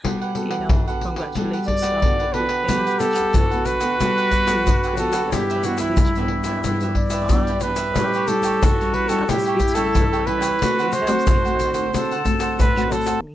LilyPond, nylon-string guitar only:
\new Staff \with { instrumentName = "Nylon-string guitar" } { \time 4/4 \key g \major \tempo 4 = 91 << { <b fis' a'>8 <b fis' a'>8. <b fis' a'>8. <b fis' a'>4 <b fis' a'>16 r16 <b fis' a'>8 | <b fis' a'>8 <b a'>8. <b fis' a'>8 <b fis' a'>16 <b fis' a'>8 r16 <b fis' a'>8. <b fis' a'>16 r16 | <e b d'>8 <e b d'>8 r16 <e b d'>8. <e b d'>8. r16 <e b d'>16 r16 <e b d'>16 r16 | <g cis' e'>8 <g cis' e'>8 r16 <g cis' e'>8 <g cis' e'>16 <g cis' e'>8 r16 <g cis' e'>8. <g cis' e'>8 |
<a c' fis'>8 r16 <a c' fis'>8 <a c' fis'>8. <a c' fis'>16 r16 <a c' fis'>8 r16 <a c' fis'>8. | } \\ { g4 d4 g4 d4 | g4 d4 g4 d4 | g,4 g,4 g,4 g,4 | a,4 e4 a,4 e4 |
d4 a,4 d4 a,4 | } >> }